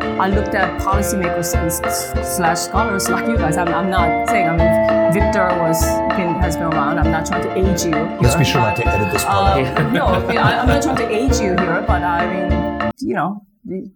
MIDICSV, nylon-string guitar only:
0, 0, Header, 1, 2, 480
1, 0, Start_track
1, 0, Key_signature, -1, "minor"
1, 0, Tempo, 608519
1, 737, Time_signature, 6, 3, 24, 8
1, 10183, End_track
2, 0, Start_track
2, 0, Title_t, "Nylon-string guitar"
2, 0, Program_c, 0, 24
2, 0, Note_on_c, 0, 62, 42
2, 0, Note_on_c, 0, 65, 42
2, 0, Note_on_c, 0, 69, 46
2, 12, Note_on_c, 0, 45, 56
2, 156, Note_off_c, 0, 62, 0
2, 157, Note_off_c, 0, 65, 0
2, 160, Note_off_c, 0, 69, 0
2, 243, Note_on_c, 0, 62, 38
2, 245, Note_on_c, 0, 65, 36
2, 251, Note_on_c, 0, 69, 43
2, 476, Note_off_c, 0, 62, 0
2, 477, Note_off_c, 0, 65, 0
2, 479, Note_off_c, 0, 69, 0
2, 480, Note_off_c, 0, 45, 0
2, 483, Note_on_c, 0, 62, 44
2, 487, Note_on_c, 0, 65, 37
2, 494, Note_on_c, 0, 69, 46
2, 682, Note_off_c, 0, 62, 0
2, 682, Note_off_c, 0, 65, 0
2, 683, Note_off_c, 0, 69, 0
2, 725, Note_on_c, 0, 53, 61
2, 965, Note_on_c, 0, 60, 41
2, 969, Note_on_c, 0, 65, 37
2, 973, Note_on_c, 0, 69, 44
2, 1197, Note_off_c, 0, 53, 0
2, 1200, Note_off_c, 0, 60, 0
2, 1203, Note_off_c, 0, 65, 0
2, 1203, Note_off_c, 0, 69, 0
2, 1208, Note_on_c, 0, 60, 44
2, 1214, Note_on_c, 0, 65, 42
2, 1218, Note_on_c, 0, 69, 46
2, 1460, Note_on_c, 0, 48, 61
2, 1597, Note_off_c, 0, 60, 0
2, 1598, Note_off_c, 0, 65, 0
2, 1598, Note_off_c, 0, 69, 0
2, 1695, Note_on_c, 0, 60, 45
2, 1697, Note_on_c, 0, 65, 40
2, 1701, Note_on_c, 0, 69, 43
2, 1925, Note_off_c, 0, 48, 0
2, 1931, Note_off_c, 0, 60, 0
2, 1932, Note_off_c, 0, 69, 0
2, 1933, Note_off_c, 0, 65, 0
2, 1940, Note_on_c, 0, 60, 46
2, 1944, Note_on_c, 0, 65, 42
2, 1944, Note_on_c, 0, 69, 47
2, 2131, Note_off_c, 0, 60, 0
2, 2132, Note_off_c, 0, 69, 0
2, 2133, Note_off_c, 0, 65, 0
2, 2181, Note_on_c, 0, 46, 58
2, 2424, Note_on_c, 0, 58, 40
2, 2432, Note_on_c, 0, 62, 36
2, 2437, Note_on_c, 0, 65, 43
2, 2645, Note_off_c, 0, 46, 0
2, 2653, Note_off_c, 0, 58, 0
2, 2656, Note_off_c, 0, 62, 0
2, 2657, Note_off_c, 0, 65, 0
2, 2662, Note_on_c, 0, 58, 43
2, 2665, Note_on_c, 0, 62, 42
2, 2668, Note_on_c, 0, 65, 47
2, 2901, Note_on_c, 0, 41, 55
2, 3044, Note_off_c, 0, 58, 0
2, 3047, Note_off_c, 0, 62, 0
2, 3047, Note_off_c, 0, 65, 0
2, 3138, Note_on_c, 0, 58, 44
2, 3142, Note_on_c, 0, 62, 38
2, 3145, Note_on_c, 0, 65, 47
2, 3365, Note_off_c, 0, 41, 0
2, 3365, Note_off_c, 0, 58, 0
2, 3371, Note_off_c, 0, 62, 0
2, 3374, Note_off_c, 0, 65, 0
2, 3375, Note_on_c, 0, 58, 42
2, 3380, Note_on_c, 0, 62, 37
2, 3383, Note_on_c, 0, 65, 47
2, 3568, Note_off_c, 0, 58, 0
2, 3571, Note_off_c, 0, 62, 0
2, 3573, Note_off_c, 0, 65, 0
2, 3624, Note_on_c, 0, 45, 57
2, 3857, Note_on_c, 0, 57, 44
2, 3860, Note_on_c, 0, 61, 39
2, 3865, Note_on_c, 0, 64, 49
2, 4084, Note_off_c, 0, 57, 0
2, 4086, Note_off_c, 0, 45, 0
2, 4091, Note_off_c, 0, 61, 0
2, 4093, Note_off_c, 0, 64, 0
2, 4093, Note_on_c, 0, 57, 42
2, 4099, Note_on_c, 0, 61, 40
2, 4104, Note_on_c, 0, 64, 47
2, 4339, Note_on_c, 0, 40, 58
2, 4479, Note_off_c, 0, 57, 0
2, 4483, Note_off_c, 0, 61, 0
2, 4485, Note_off_c, 0, 64, 0
2, 4574, Note_on_c, 0, 57, 40
2, 4580, Note_on_c, 0, 61, 36
2, 4584, Note_on_c, 0, 64, 42
2, 4804, Note_off_c, 0, 40, 0
2, 4810, Note_off_c, 0, 57, 0
2, 4813, Note_off_c, 0, 61, 0
2, 4815, Note_off_c, 0, 64, 0
2, 4819, Note_on_c, 0, 57, 41
2, 4824, Note_on_c, 0, 61, 37
2, 4825, Note_on_c, 0, 64, 50
2, 5011, Note_off_c, 0, 57, 0
2, 5013, Note_off_c, 0, 61, 0
2, 5014, Note_off_c, 0, 64, 0
2, 5065, Note_on_c, 0, 50, 60
2, 5299, Note_on_c, 0, 57, 43
2, 5305, Note_on_c, 0, 62, 38
2, 5309, Note_on_c, 0, 65, 43
2, 5527, Note_off_c, 0, 50, 0
2, 5534, Note_off_c, 0, 57, 0
2, 5535, Note_off_c, 0, 62, 0
2, 5540, Note_off_c, 0, 65, 0
2, 5542, Note_on_c, 0, 57, 45
2, 5547, Note_on_c, 0, 62, 38
2, 5550, Note_on_c, 0, 65, 47
2, 5775, Note_on_c, 0, 45, 52
2, 5925, Note_off_c, 0, 57, 0
2, 5926, Note_off_c, 0, 62, 0
2, 5929, Note_off_c, 0, 65, 0
2, 6010, Note_on_c, 0, 57, 41
2, 6016, Note_on_c, 0, 62, 39
2, 6022, Note_on_c, 0, 65, 42
2, 6242, Note_off_c, 0, 45, 0
2, 6248, Note_off_c, 0, 57, 0
2, 6251, Note_off_c, 0, 62, 0
2, 6254, Note_off_c, 0, 65, 0
2, 6258, Note_on_c, 0, 57, 43
2, 6262, Note_on_c, 0, 62, 40
2, 6264, Note_on_c, 0, 65, 45
2, 6450, Note_off_c, 0, 57, 0
2, 6451, Note_off_c, 0, 62, 0
2, 6453, Note_off_c, 0, 65, 0
2, 6501, Note_on_c, 0, 53, 53
2, 6739, Note_on_c, 0, 60, 43
2, 6740, Note_on_c, 0, 65, 39
2, 6744, Note_on_c, 0, 69, 50
2, 6965, Note_off_c, 0, 53, 0
2, 6967, Note_off_c, 0, 60, 0
2, 6971, Note_off_c, 0, 69, 0
2, 6972, Note_off_c, 0, 65, 0
2, 6977, Note_on_c, 0, 60, 43
2, 6980, Note_on_c, 0, 65, 41
2, 6982, Note_on_c, 0, 69, 48
2, 7221, Note_on_c, 0, 48, 57
2, 7361, Note_off_c, 0, 60, 0
2, 7363, Note_off_c, 0, 69, 0
2, 7364, Note_off_c, 0, 65, 0
2, 7456, Note_on_c, 0, 60, 43
2, 7461, Note_on_c, 0, 65, 40
2, 7465, Note_on_c, 0, 69, 46
2, 7684, Note_off_c, 0, 48, 0
2, 7687, Note_off_c, 0, 60, 0
2, 7692, Note_off_c, 0, 65, 0
2, 7696, Note_off_c, 0, 69, 0
2, 7697, Note_on_c, 0, 60, 43
2, 7702, Note_on_c, 0, 65, 40
2, 7705, Note_on_c, 0, 69, 49
2, 7889, Note_off_c, 0, 60, 0
2, 7892, Note_off_c, 0, 65, 0
2, 7894, Note_off_c, 0, 69, 0
2, 7949, Note_on_c, 0, 46, 55
2, 8185, Note_on_c, 0, 58, 43
2, 8189, Note_on_c, 0, 62, 42
2, 8192, Note_on_c, 0, 65, 47
2, 8404, Note_off_c, 0, 58, 0
2, 8407, Note_off_c, 0, 62, 0
2, 8408, Note_off_c, 0, 46, 0
2, 8408, Note_off_c, 0, 65, 0
2, 8413, Note_on_c, 0, 58, 42
2, 8417, Note_on_c, 0, 65, 49
2, 8419, Note_on_c, 0, 62, 37
2, 8662, Note_on_c, 0, 41, 51
2, 8798, Note_off_c, 0, 58, 0
2, 8800, Note_off_c, 0, 62, 0
2, 8800, Note_off_c, 0, 65, 0
2, 8900, Note_on_c, 0, 58, 44
2, 8905, Note_on_c, 0, 62, 40
2, 8911, Note_on_c, 0, 65, 42
2, 9122, Note_off_c, 0, 58, 0
2, 9124, Note_off_c, 0, 41, 0
2, 9126, Note_off_c, 0, 62, 0
2, 9132, Note_on_c, 0, 58, 42
2, 9134, Note_off_c, 0, 65, 0
2, 9135, Note_on_c, 0, 62, 41
2, 9143, Note_on_c, 0, 65, 48
2, 9325, Note_off_c, 0, 58, 0
2, 9327, Note_off_c, 0, 62, 0
2, 9332, Note_off_c, 0, 65, 0
2, 9379, Note_on_c, 0, 50, 59
2, 9618, Note_on_c, 0, 57, 43
2, 9622, Note_on_c, 0, 62, 40
2, 9625, Note_on_c, 0, 65, 50
2, 9841, Note_off_c, 0, 50, 0
2, 9846, Note_off_c, 0, 57, 0
2, 9852, Note_off_c, 0, 62, 0
2, 9854, Note_off_c, 0, 65, 0
2, 9856, Note_on_c, 0, 57, 42
2, 9861, Note_on_c, 0, 62, 41
2, 9865, Note_on_c, 0, 65, 49
2, 10106, Note_on_c, 0, 45, 53
2, 10183, Note_off_c, 0, 45, 0
2, 10183, Note_off_c, 0, 57, 0
2, 10183, Note_off_c, 0, 62, 0
2, 10183, Note_off_c, 0, 65, 0
2, 10183, End_track
0, 0, End_of_file